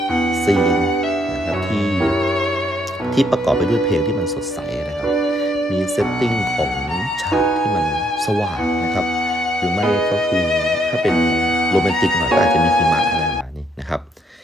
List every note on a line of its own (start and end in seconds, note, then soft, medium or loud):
0.00 0.12 D4 soft
0.00 0.12 G4 soft
0.00 0.12 B4 soft
0.09 0.54 E2 soft
0.09 1.05 F#5 medium
0.55 1.47 D4 soft
0.55 1.47 G4 soft
0.55 1.48 B4 soft
1.03 1.55 E5 soft
1.52 1.99 F#2 soft
1.52 3.02 C#5 medium
2.00 2.96 E4 soft
2.00 2.96 G4 soft
2.00 2.97 A#4 soft
2.99 3.50 B1 soft
2.99 4.53 B4 medium
3.51 4.99 D4 soft
3.51 4.99 F#4 soft
3.51 5.00 B4 soft
4.54 6.03 D5 soft
5.03 5.97 D4 soft
5.03 5.97 F#4 soft
5.03 5.97 B4 soft
6.00 7.27 B1 soft
6.00 6.89 F#5 medium
6.90 7.34 A#5 medium
7.32 8.54 D#4 soft
7.32 8.54 F#4 soft
7.32 8.55 B4 soft
7.32 8.58 G#5 medium
8.58 9.79 E2 soft
8.58 9.84 F#5 medium
9.82 11.02 B3 soft
9.82 11.03 G#4 soft
9.82 11.03 B4 soft
9.82 11.05 D#5 medium
11.05 12.27 E2 medium
11.05 11.91 F#5 medium
11.89 12.33 A#5 medium
12.31 13.41 A#3 soft
12.31 13.41 F#4 soft
12.31 13.41 C#5 medium
12.31 13.41 G#5 medium